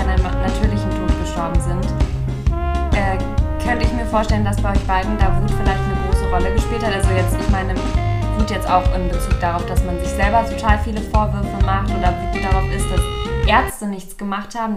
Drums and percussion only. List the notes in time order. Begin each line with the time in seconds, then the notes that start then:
0.17 kick, snare
0.33 mid tom
0.48 snare
0.63 kick, closed hi-hat
0.91 closed hi-hat
1.08 kick, snare, closed hi-hat
1.36 closed hi-hat
1.55 kick, closed hi-hat
1.83 closed hi-hat
2.00 kick, snare, closed hi-hat
2.28 open hi-hat
2.47 kick, closed hi-hat
2.75 closed hi-hat
2.92 kick, snare, closed hi-hat
3.20 closed hi-hat
3.38 kick, closed hi-hat
3.66 closed hi-hat
3.83 kick, snare, closed hi-hat
4.12 open hi-hat
4.30 kick, closed hi-hat
4.57 closed hi-hat
4.75 kick, snare, closed hi-hat
5.03 closed hi-hat
5.21 kick, closed hi-hat
5.48 closed hi-hat
5.66 kick, snare, closed hi-hat
5.95 open hi-hat
6.13 kick, closed hi-hat
6.40 closed hi-hat
6.58 kick, snare, closed hi-hat
6.85 closed hi-hat
7.03 kick, snare
7.17 snare
7.40 snare
7.49 kick, snare
7.76 snare
7.85 snare
7.94 kick, closed hi-hat
8.22 closed hi-hat
8.39 kick, cross-stick, closed hi-hat
8.67 closed hi-hat
8.85 kick, closed hi-hat
9.13 closed hi-hat
9.31 kick, cross-stick, closed hi-hat
9.59 closed hi-hat
9.77 kick, closed hi-hat
10.04 closed hi-hat
10.22 kick, cross-stick, closed hi-hat
10.51 closed hi-hat
10.69 kick, closed hi-hat
10.97 closed hi-hat
11.14 kick, cross-stick, closed hi-hat
11.43 open hi-hat
11.61 kick, closed hi-hat
11.88 closed hi-hat
12.06 kick, cross-stick, closed hi-hat
12.33 closed hi-hat
12.51 kick, closed hi-hat
12.79 closed hi-hat
12.97 kick, cross-stick, closed hi-hat
13.25 closed hi-hat
13.43 kick, closed hi-hat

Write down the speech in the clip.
an einem natürlichen Tod gestorben sind. Äh, könnte ich mir vorstellen, dass bei euch beiden da Wut vielleicht eine große Rolle gespielt hat. Also jetzt, ich meine, Wut jetzt auch in Bezug darauf, dass man sich selber total viele Vorwürfe macht oder wütend darauf ist, dass Ärzte nichts gemacht haben.